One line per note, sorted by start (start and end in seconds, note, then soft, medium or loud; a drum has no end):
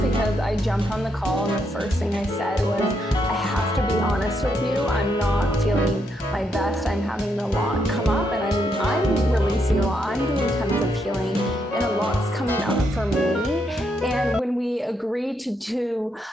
0.00 0.25 F#1 medium
0.00 0.76 E3 medium
0.00 0.11 F#3 medium
0.00 0.11 A3 medium
0.00 0.76 A3 medium
0.00 0.76 C#4 medium
0.00 0.12 E4 medium
0.00 0.12 G#4 medium
0.00 0.76 G#4 medium
0.13 0.22 F#4 medium
0.13 0.22 G#4 medium
0.13 0.22 A4 medium
0.13 0.22 E5 medium
0.13 snare medium
0.13 ride soft
0.25 0.58 G#1 medium
0.25 kick soft
0.25 ride medium
0.58 0.91 A1 medium
0.58 kick soft
0.58 hi-hat pedal soft
0.58 ride medium
0.79 snare soft
0.79 ride soft
0.92 1.24 C#2 medium
0.92 kick soft
0.92 ride medium
1.25 1.57 B1 medium
1.25 1.75 E3 medium
1.25 1.76 C#4 soft
1.25 1.76 D#4 soft
1.25 1.76 B4 medium
1.25 kick soft
1.25 hi-hat pedal medium
1.25 ride medium
1.36 snare soft
1.45 1.55 E4 medium
1.45 1.55 B4 medium
1.45 1.55 C#5 medium
1.45 1.55 D#5 medium
1.45 snare soft
1.45 ride soft
1.58 1.90 D#2 medium
1.58 kick soft
1.58 ride medium
1.79 snare soft
1.91 2.23 E2 medium
1.91 kick soft
1.91 hi-hat pedal medium
1.91 ride medium
2.12 snare soft
2.12 ride soft
2.24 2.56 F#2 medium
2.24 2.57 E3 medium
2.24 kick soft
2.24 ride medium
2.28 2.57 C#4 medium
2.28 2.57 G#4 medium
2.28 2.57 A4 medium
2.57 2.77 G#2 medium
2.57 2.80 A3 medium
2.57 2.79 E4 medium
2.57 2.79 G#4 medium
2.57 2.80 C#5 medium
2.57 kick soft
2.57 hi-hat pedal medium
2.57 ride medium
2.78 2.89 F#3 medium
2.78 2.89 A3 medium
2.78 2.91 B3 medium
2.78 2.89 E4 medium
2.78 2.91 E4 medium
2.78 2.87 F#4 medium
2.78 2.87 G#4 medium
2.78 2.90 G#4 medium
2.78 2.91 G#4 medium
2.78 2.87 A4 medium
2.78 2.91 D#5 medium
2.78 2.87 E5 medium
2.78 muted upright bass stroke soft
2.78 ride soft
2.90 3.22 A2 medium
2.90 3.12 C#4 medium
2.90 3.12 G#4 medium
2.90 3.12 A4 medium
2.90 3.12 E5 loud
2.90 kick soft
2.90 ride medium
3.11 3.43 E4 medium
3.11 3.43 A4 medium
3.11 3.43 C#5 medium
3.11 3.43 F#5 loud
3.11 kick medium
3.11 ride medium
3.23 3.55 G#2 medium
3.23 hi-hat pedal soft
3.44 3.58 C#4 medium
3.44 3.58 G#4 medium
3.44 3.58 A4 medium
3.44 3.58 E5 medium
3.44 snare medium
3.44 ride soft
3.56 3.88 F#2 medium
3.56 3.78 E4 medium
3.56 3.71 F#4 medium
3.56 3.71 G#4 medium
3.56 3.71 A4 medium
3.56 3.78 A4 medium
3.56 3.78 C#5 medium
3.56 3.71 E5 medium
3.56 3.78 G#5 loud
3.56 kick soft
3.56 snare soft
3.56 ride medium
3.77 4.11 E4 medium
3.77 4.11 A4 medium
3.77 4.11 C#5 medium
3.77 4.11 F#5 loud
3.77 kick medium
3.89 4.21 E2 medium
3.89 4.08 F#3 medium
3.89 4.09 A3 medium
3.89 4.08 E4 medium
3.89 4.09 G#4 medium
3.89 kick soft
3.89 hi-hat pedal medium
3.89 ride medium
4.10 4.24 C#4 medium
4.10 4.23 G#4 medium
4.10 4.24 A4 medium
4.10 4.23 E5 medium
4.10 kick medium
4.10 ride soft
4.22 4.41 A1 medium
4.22 4.43 B3 medium
4.22 4.43 E4 medium
4.22 4.43 G#4 medium
4.22 4.43 D#5 medium
4.22 kick soft
4.22 ride medium
4.43 4.77 A3 medium
4.43 4.77 E4 medium
4.43 4.52 F#4 medium
4.43 4.51 G#4 medium
4.43 4.78 G#4 medium
4.43 4.52 A4 medium
4.43 4.77 C#5 loud
4.43 4.52 E5 medium
4.43 muted upright bass stroke soft
4.43 kick soft
4.55 4.87 B1 medium
4.55 kick soft
4.55 hi-hat pedal medium
4.55 ride medium
4.76 6.09 G#3 medium
4.76 6.09 D#4 medium
4.76 6.09 E4 medium
4.76 6.09 B4 medium
4.76 snare soft
4.76 ride soft
4.88 5.07 C#2 medium
4.88 5.03 E4 medium
4.88 5.03 B4 medium
4.88 5.03 C#5 medium
4.88 5.03 D#5 medium
4.88 kick soft
4.88 ride medium
5.08 muted upright bass stroke soft
5.21 5.53 F#1 medium
5.21 kick soft
5.21 hi-hat pedal medium
5.21 ride medium
5.42 5.73 E3 medium
5.42 5.73 C#4 medium
5.42 5.74 B4 medium
5.42 5.74 D#5 medium
5.42 ride soft
5.54 5.86 G#1 medium
5.54 kick soft
5.54 ride medium
5.74 5.86 E3 medium
5.74 5.86 C#4 medium
5.74 5.86 D#4 medium
5.74 5.83 E4 medium
5.74 5.83 B4 medium
5.74 5.86 B4 medium
5.74 5.83 C#5 medium
5.74 5.83 D#5 medium
5.87 6.19 B1 medium
5.87 kick soft
5.87 hi-hat pedal medium
5.87 ride medium
6.08 ride soft
6.20 6.31 C#2 medium
6.20 6.34 E4 medium
6.20 6.34 B4 medium
6.20 6.34 C#5 medium
6.20 6.34 D#5 medium
6.20 kick soft
6.20 ride medium
6.31 6.41 B1 medium
6.42 6.52 G#1 medium
6.53 6.85 D#2 medium
6.53 7.03 C#4 medium
6.53 7.03 D#4 medium
6.53 7.03 E4 medium
6.53 7.03 B4 medium
6.53 kick soft
6.53 hi-hat pedal medium
6.53 ride medium
6.74 ride soft
6.86 7.18 E2 medium
6.86 kick soft
6.86 ride medium
7.19 7.51 B2 medium
7.19 kick soft
7.19 hi-hat pedal medium
7.19 ride medium
7.40 ride soft
7.52 7.62 A2 medium
7.52 7.83 E3 medium
7.52 7.84 A3 medium
7.52 7.83 C#4 medium
7.52 7.66 E4 medium
7.52 7.66 G#4 medium
7.52 7.83 G#4 medium
7.52 7.66 A4 medium
7.52 7.66 C#5 medium
7.52 kick soft
7.52 ride medium
7.62 7.73 G#2 medium
7.73 7.84 E2 medium
7.73 8.04 E3 medium
7.73 8.04 A3 soft
7.73 8.04 C#4 medium
7.73 8.04 G#4 medium
7.85 8.04 G#2 medium
7.85 8.07 G#3 medium
7.85 8.07 C#4 medium
7.85 8.06 E4 medium
7.85 8.07 B4 medium
7.85 kick soft
7.85 snare soft
7.85 hi-hat pedal medium
7.85 ride medium
8.06 8.17 E3 medium
8.06 8.39 A3 medium
8.06 8.17 A3 medium
8.06 8.18 C#4 medium
8.06 8.40 E4 medium
8.06 8.40 G#4 medium
8.06 8.18 G#4 medium
8.06 8.40 C#5 loud
8.06 muted upright bass stroke soft
8.06 kick medium
8.06 ride medium
8.18 8.50 E2 medium
8.40 8.73 C#4 loud
8.40 8.73 G#4 medium
8.40 8.73 A4 loud
8.40 8.73 D#5 loud
8.51 8.70 F#2 medium
8.51 kick soft
8.51 hi-hat pedal medium
8.51 ride medium
8.71 9.35 C4 medium
8.71 9.35 F#4 medium
8.71 9.35 A4 medium
8.71 9.35 D#5 loud
8.71 muted upright bass stroke soft
8.71 snare soft
8.71 ride soft
8.84 9.16 G#2 medium
8.84 8.98 F#4 medium
8.84 8.98 G#4 medium
8.84 8.98 A4 medium
8.84 8.98 C5 medium
8.84 kick soft
8.84 ride medium
9.05 9.16 F#3 medium
9.05 9.16 A3 medium
9.05 9.16 C4 medium
9.05 9.17 G#4 medium
9.05 kick medium
9.05 ride soft
9.16 9.49 C#2 medium
9.16 kick soft
9.16 hi-hat pedal medium
9.16 ride medium
9.37 9.51 A3 medium
9.37 9.50 D#4 medium
9.37 9.51 F#4 medium
9.37 9.51 C5 medium
9.37 ride soft
9.49 9.81 C2 medium
9.49 9.84 F#3 medium
9.49 9.84 C4 medium
9.49 9.84 D#4 medium
9.49 9.84 G#4 medium
9.49 kick soft
9.49 snare soft
9.49 ride medium
9.70 9.82 F#3 medium
9.70 9.82 A3 medium
9.70 9.82 C4 medium
9.70 9.83 G#4 medium
9.70 kick medium
9.82 10.14 D#2 medium
9.82 kick soft
9.82 hi-hat pedal medium
9.82 ride medium
10.03 10.16 F#3 medium
10.03 10.16 C4 medium
10.03 10.16 D#4 medium
10.03 10.16 A4 medium
10.03 ride soft
10.15 10.47 C#2 medium
10.15 10.36 G#3 medium
10.15 10.36 D#4 medium
10.15 10.36 E4 medium
10.15 10.36 B4 medium
10.15 kick soft
10.15 ride medium
10.36 10.60 B3 medium
10.36 10.61 E4 medium
10.36 10.60 G#4 medium
10.36 10.60 C#5 medium
10.36 snare soft
10.36 ride soft
10.48 10.80 B1 medium
10.48 kick soft
10.48 hi-hat pedal medium
10.48 ride medium
10.63 10.71 G#4 medium
10.69 10.81 D3 medium
10.69 11.04 G#3 medium
10.69 10.81 A#3 medium
10.69 10.81 B3 medium
10.69 11.03 D4 medium
10.69 11.04 F4 medium
10.69 10.77 G#4 medium
10.69 10.82 G#4 medium
10.69 10.77 A#4 medium
10.69 11.04 A#4 medium
10.69 10.77 B4 medium
10.69 10.77 D5 medium
10.69 ride soft
10.81 11.01 A#1 medium
10.81 kick soft
10.81 ride medium
11.02 11.15 F3 medium
11.02 11.15 B3 medium
11.02 11.15 D4 medium
11.02 11.15 G#4 medium
11.02 muted upright bass stroke soft
11.14 11.46 B1 medium
11.14 11.36 G#3 medium
11.14 11.36 D4 medium
11.14 11.36 F4 medium
11.14 11.36 A#4 medium
11.14 kick soft
11.14 hi-hat pedal medium
11.14 ride medium
11.35 11.67 A3 medium
11.35 11.67 D#4 medium
11.35 11.67 F#4 medium
11.35 11.67 B4 medium
11.35 snare medium
11.35 ride medium
11.48 11.80 D#2 medium
11.71 12.00 A3 medium
11.71 12.00 D#4 medium
11.71 12.00 F#4 medium
11.71 12.00 C#5 medium
11.80 12.12 F#2 medium
11.80 kick soft
11.80 hi-hat pedal medium
11.80 ride medium
12.02 12.64 G#3 medium
12.02 12.65 D#4 medium
12.02 12.64 F#4 medium
12.02 12.64 C5 medium
12.02 snare soft
12.02 ride soft
12.13 12.45 G#2 medium
12.13 kick soft
12.13 ride medium
12.46 12.78 D#2 medium
12.46 12.61 F#4 medium
12.46 12.61 G#4 medium
12.46 12.61 C5 medium
12.46 12.61 E5 medium
12.46 hi-hat pedal medium
12.58 snare medium
12.67 12.78 D#3 medium
12.67 12.78 B3 medium
12.67 12.78 C#4 medium
12.67 12.79 E4 medium
12.67 snare medium
12.79 13.11 C#2 medium
12.79 kick medium
12.79 crash medium
13.11 13.44 F2 medium
13.11 13.30 E3 medium
13.11 13.31 B3 medium
13.11 13.31 C#4 soft
13.11 13.31 D#4 medium
13.11 13.31 G#4 medium
13.11 13.33 C#5 medium
13.11 kick soft
13.11 hi-hat pedal medium
13.11 ride medium
13.34 13.49 A#4 medium
13.45 13.77 E2 medium
13.45 13.67 B4 medium
13.45 kick soft
13.45 ride medium
13.68 13.82 D#4 medium
13.77 14.09 D#2 medium
13.77 14.00 G#4 medium
13.77 kick soft
13.77 hi-hat pedal medium
13.77 ride medium
13.98 14.15 B4 medium
13.98 ride soft
14.10 14.39 C#2 medium
14.10 14.33 C#5 medium
14.10 kick soft
14.10 ride medium
14.34 14.39 E5 loud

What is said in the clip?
because I jumped on the call and the first thing I said was, I have to be honest with you. I'm not feeling my best. I'm having a lot come up and I'm I'm releasing a lot. I'm doing tons of healing and a lot's coming up for me. And when we agree to do